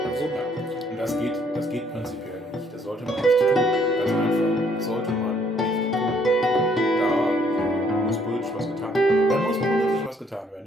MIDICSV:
0, 0, Header, 1, 2, 480
1, 0, Start_track
1, 0, Tempo, 503356
1, 49, Time_signature, 4, 2, 24, 8
1, 9594, End_track
2, 0, Start_track
2, 0, Title_t, "Steel-string acoustic guitar"
2, 0, Program_c, 0, 25
2, 0, Note_on_c, 0, 64, 79
2, 47, Note_on_c, 0, 40, 79
2, 489, Note_off_c, 0, 40, 0
2, 540, Note_on_c, 0, 52, 63
2, 975, Note_off_c, 0, 52, 0
2, 1024, Note_on_c, 0, 40, 53
2, 1037, Note_on_c, 0, 62, 42
2, 1456, Note_off_c, 0, 40, 0
2, 1481, Note_on_c, 0, 52, 58
2, 1648, Note_off_c, 0, 64, 0
2, 1923, Note_off_c, 0, 52, 0
2, 1949, Note_on_c, 0, 40, 76
2, 1955, Note_off_c, 0, 62, 0
2, 2397, Note_off_c, 0, 40, 0
2, 2419, Note_on_c, 0, 52, 62
2, 2872, Note_off_c, 0, 52, 0
2, 2918, Note_on_c, 0, 40, 57
2, 2939, Note_on_c, 0, 73, 89
2, 3080, Note_off_c, 0, 73, 0
2, 3084, Note_on_c, 0, 71, 80
2, 3247, Note_on_c, 0, 67, 69
2, 3360, Note_off_c, 0, 40, 0
2, 3389, Note_off_c, 0, 67, 0
2, 3389, Note_on_c, 0, 52, 62
2, 3393, Note_on_c, 0, 66, 89
2, 3555, Note_off_c, 0, 71, 0
2, 3555, Note_on_c, 0, 64, 93
2, 3836, Note_off_c, 0, 52, 0
2, 3868, Note_on_c, 0, 45, 78
2, 3874, Note_off_c, 0, 66, 0
2, 3876, Note_on_c, 0, 52, 57
2, 3879, Note_on_c, 0, 57, 52
2, 3885, Note_on_c, 0, 61, 53
2, 4315, Note_off_c, 0, 45, 0
2, 4352, Note_off_c, 0, 52, 0
2, 4356, Note_on_c, 0, 52, 63
2, 4799, Note_off_c, 0, 52, 0
2, 4835, Note_off_c, 0, 57, 0
2, 4839, Note_on_c, 0, 40, 57
2, 4846, Note_on_c, 0, 57, 50
2, 5280, Note_off_c, 0, 40, 0
2, 5315, Note_off_c, 0, 64, 0
2, 5323, Note_on_c, 0, 52, 58
2, 5329, Note_on_c, 0, 69, 101
2, 5639, Note_off_c, 0, 61, 0
2, 5653, Note_on_c, 0, 66, 81
2, 5763, Note_off_c, 0, 52, 0
2, 5795, Note_on_c, 0, 40, 75
2, 5801, Note_off_c, 0, 57, 0
2, 5802, Note_off_c, 0, 69, 0
2, 5958, Note_on_c, 0, 71, 91
2, 6116, Note_off_c, 0, 66, 0
2, 6128, Note_on_c, 0, 66, 94
2, 6239, Note_off_c, 0, 40, 0
2, 6280, Note_on_c, 0, 52, 62
2, 6438, Note_off_c, 0, 71, 0
2, 6451, Note_on_c, 0, 64, 94
2, 6722, Note_off_c, 0, 52, 0
2, 6752, Note_on_c, 0, 40, 57
2, 6764, Note_on_c, 0, 62, 44
2, 7199, Note_off_c, 0, 40, 0
2, 7227, Note_on_c, 0, 42, 62
2, 7405, Note_off_c, 0, 66, 0
2, 7520, Note_off_c, 0, 42, 0
2, 7524, Note_on_c, 0, 44, 60
2, 7701, Note_off_c, 0, 62, 0
2, 7710, Note_on_c, 0, 45, 76
2, 7715, Note_off_c, 0, 44, 0
2, 7727, Note_off_c, 0, 64, 0
2, 8160, Note_off_c, 0, 45, 0
2, 8192, Note_on_c, 0, 52, 60
2, 8534, Note_on_c, 0, 67, 89
2, 8641, Note_off_c, 0, 52, 0
2, 8667, Note_on_c, 0, 40, 59
2, 8674, Note_on_c, 0, 57, 45
2, 8850, Note_off_c, 0, 67, 0
2, 8869, Note_on_c, 0, 72, 95
2, 9120, Note_off_c, 0, 40, 0
2, 9157, Note_on_c, 0, 52, 58
2, 9178, Note_off_c, 0, 72, 0
2, 9180, Note_on_c, 0, 67, 95
2, 9468, Note_off_c, 0, 67, 0
2, 9594, Note_off_c, 0, 52, 0
2, 9594, Note_off_c, 0, 57, 0
2, 9594, End_track
0, 0, End_of_file